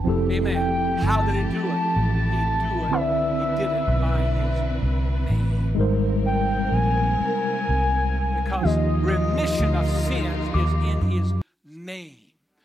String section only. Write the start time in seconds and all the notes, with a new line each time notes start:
0.04 F3 A3 E4 G4
2.89 C4 D4 B4
5.75 C3 A#3 C4 A#4
8.62 A#3 D#4 F4 G4